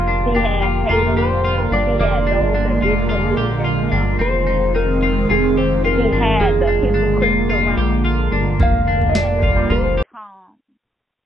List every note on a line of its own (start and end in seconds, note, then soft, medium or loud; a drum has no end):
0.00 0.85 F1 medium
0.00 4.16 D3 medium
0.00 1.97 A#3 medium
0.00 0.36 F4 medium
0.00 4.15 F4 medium
0.00 1.97 G4 medium
0.08 0.33 D4 medium
0.35 0.62 D4 medium
0.35 0.91 G4 medium
0.62 0.88 F4 medium
0.89 1.68 F1 medium
0.89 1.16 F4 medium
0.89 1.18 A#4 medium
1.17 1.44 G4 medium
1.17 1.62 C5 medium
1.44 1.72 F4 medium
1.62 1.73 A#4 medium
1.71 1.98 G1 medium
1.71 2.00 D4 medium
1.71 1.99 D5 medium
1.99 2.39 F1 medium
1.99 4.18 G#3 medium
1.99 2.27 A#3 medium
1.99 4.18 A#3 medium
1.99 3.61 D5 medium
2.27 2.53 D4 medium
2.41 2.80 G1 medium
2.54 2.82 D4 medium
2.82 3.34 F1 medium
2.82 3.08 F4 medium
3.09 3.37 F4 medium
3.37 3.89 A#1 medium
3.37 3.64 G4 medium
3.64 3.92 F4 medium
3.92 4.18 G1 medium
3.92 4.19 D4 medium
4.19 5.26 F1 medium
4.19 6.37 D#3 medium
4.19 8.56 G#3 medium
4.19 6.37 C4 medium
4.19 4.46 C4 medium
4.19 10.03 F4 medium
4.19 4.72 C5 medium
4.47 4.73 D#4 medium
4.75 5.02 D#4 medium
4.75 5.26 A#4 medium
5.03 5.28 F4 medium
5.30 6.08 F1 medium
5.30 5.57 F4 medium
5.30 5.56 G#4 medium
5.57 5.84 G4 medium
5.57 5.85 C5 medium
5.85 6.12 F4 medium
5.85 6.42 A#4 medium
6.12 6.38 G1 medium
6.12 6.40 D4 medium
6.40 6.79 F1 medium
6.40 10.03 D3 medium
6.40 6.67 A#3 medium
6.40 10.03 A#3 medium
6.40 8.29 G#4 medium
6.67 6.93 D4 medium
6.82 7.24 G1 medium
6.94 7.22 D4 medium
7.22 7.75 F1 medium
7.22 7.48 F4 medium
7.50 7.77 F4 medium
7.77 8.30 A#1 medium
7.77 8.04 G4 medium
8.04 8.32 F4 medium
8.32 8.58 G1 medium
8.32 8.60 D4 medium
8.60 9.66 F1 medium
8.60 10.03 G3 medium
8.60 8.88 A#3 medium
8.60 9.11 F5 medium
8.60 kick medium
8.60 floor tom medium
8.87 9.14 D4 medium
9.01 floor tom medium
9.09 9.16 D#5 medium
9.15 9.43 D4 medium
9.15 9.68 D5 medium
9.15 snare loud
9.42 9.69 F4 medium
9.42 kick medium
9.42 floor tom medium
9.70 10.03 F1 medium
9.70 9.97 F4 medium
9.70 10.03 C5 medium
9.70 floor tom medium
9.97 10.03 G4 medium